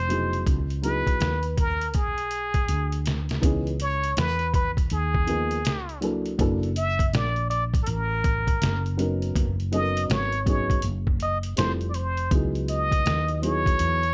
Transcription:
Already playing: F1 C5
0.08 B2 F#3 D#4 E4 G#4, closed hi-hat
0.33 closed hi-hat
0.47 C#2, kick, closed hi-hat
0.70 closed hi-hat
0.82 F#3 B3 D#4 E4 G#4 B4, closed hi-hat
1.07 muted fretless electric bass stroke, kick, closed hi-hat
1.21 D#2, snare, closed hi-hat
1.43 closed hi-hat
1.57 A#4, kick, closed hi-hat
1.81 closed hi-hat
1.94 B1 G#4, kick, closed hi-hat
2.18 closed hi-hat
2.31 closed hi-hat
2.54 kick, closed hi-hat
2.69 D2, closed hi-hat
2.92 closed hi-hat
3.06 snare, closed hi-hat
3.29 snare, closed hi-hat
3.41 C#2 E3 B3 C#4 D#4 G#4, kick, closed hi-hat
3.67 closed hi-hat
3.80 C#5, closed hi-hat
4.04 closed hi-hat
4.17 E2 B4, snare, closed hi-hat
4.39 closed hi-hat
4.54 B4, kick, closed hi-hat
4.77 kick, closed hi-hat
4.90 D#2 G#4, closed hi-hat
5.14 kick
5.27 F3 A#3 B3 D#4 G#4, closed hi-hat
5.51 closed hi-hat
5.65 C#2, snare, closed hi-hat
5.89 closed hi-hat
6.01 F#3 A#3 D4 E4 A4, closed hi-hat
6.26 closed hi-hat
6.38 F#1 F#3 A#3 D4 E4 A4, kick, closed hi-hat
6.63 closed hi-hat
6.76 E5, closed hi-hat
6.99 kick, closed hi-hat
7.13 A#1 D5, snare, closed hi-hat
7.36 closed hi-hat
7.50 D5, closed hi-hat
7.74 kick, closed hi-hat
7.83 A4 A#4, closed hi-hat
7.87 A1
8.24 kick, closed hi-hat
8.47 kick, closed hi-hat
8.62 F#1, snare, closed hi-hat
8.86 closed hi-hat
8.97 F#3 B3 C#4 D#4 A#4, closed hi-hat
9.22 closed hi-hat
9.36 F#1, kick, closed hi-hat
9.60 closed hi-hat
9.72 F#3 B3 C#4 D#4 A4 D#5, closed hi-hat
9.81 A#4
9.97 closed hi-hat
10.09 G#1 C#5, snare, closed hi-hat
10.32 closed hi-hat
10.46 F#3 B3 C#4 D#4 G#4 C#5, kick, closed hi-hat
10.70 kick, closed hi-hat
10.82 F#1, closed hi-hat
11.07 kick
11.20 D#5, closed hi-hat
11.43 closed hi-hat
11.56 F1 G3 C4 E4 F4 A4 C5, snare, closed hi-hat
11.81 closed hi-hat
11.90 D5
11.94 C5, closed hi-hat
12.17 closed hi-hat
12.31 C#2 F#3 B3 D#4 E4 G#4, kick, closed hi-hat
12.55 closed hi-hat
12.68 D#5, closed hi-hat
12.92 kick, closed hi-hat
13.06 D#2, snare, closed hi-hat
13.28 closed hi-hat
13.42 F#3 B3 D#4 E4 G#4 C#5, closed hi-hat
13.66 kick, closed hi-hat
13.79 E2, closed hi-hat
14.03 closed hi-hat

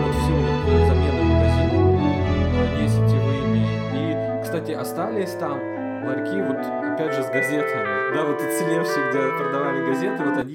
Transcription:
Already playing: B3 A4 B4 A5
0.12 D2 D3 B4
0.38 B3 A4 B4 A5
0.64 E1 E2 B3 G#4 E5 G#5
0.90 B3 F#4 E5 G#5
1.16 E1 E2 E4
1.42 B3 E5 G#5
1.69 F#1 F#2 F#4
1.95 A3 D4 C#5 A5
2.23 E1 E2 G#3 C#4 D5 E5
2.50 G#3 B3 D5 E5
2.76 A1 A2 A3
3.07 A3 C#5 E5
3.34 A1 A2
3.61 A3 C#5 E5
3.89 A2 C4 E5
4.27 B3
4.43 A3 D5
4.71 B3
4.97 G#2 E4
5.24 F4
5.50 E4
5.77 C4
6.01 A2 D4 E5
6.39 C4
6.56 B2 B3
6.82 D4
7.07 C3 A4
7.33 B4
7.59 A4
7.85 G4
8.11 D3 F4 B5
8.36 E4
8.64 F4
8.88 G4
9.13 E3 A4 B5
9.40 G#4
9.65 E4 B5
9.91 C4
10.18 F3 D4 A5

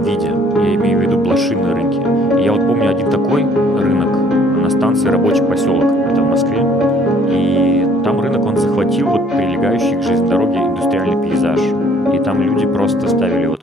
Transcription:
Already playing: G#3 A#3
0.06 G#3
0.30 A#3
0.55 G#3
0.80 A#3
1.05 A#3
1.30 C#4
1.55 A#3
1.80 C#4
2.05 A#3
2.30 C#4
2.55 A#3
2.81 C#4
3.06 G#3
3.31 C4
3.56 G#3
3.81 C4
4.05 G#3
4.31 C4
4.56 G#3
4.81 C4
5.05 A#3
5.31 C#4
5.56 A#3
5.81 C#4
6.06 A#3
6.31 C#4
6.56 A#3
6.81 C#4
7.06 G#3
7.31 A#3
7.56 C#4
7.80 A#3
8.06 G#3
8.30 A#3
8.56 G#3
8.81 A#3
9.06 F4
9.31 C#4
9.56 A#3
9.81 C#4
10.06 A#3
10.31 C#4
10.56 F4
10.81 C#4
11.06 G#3
11.31 C4
11.56 G#3
11.81 C4
12.05 C#4
12.31 C4
12.55 G#3
12.81 C4
13.06 A#3
13.31 C#4

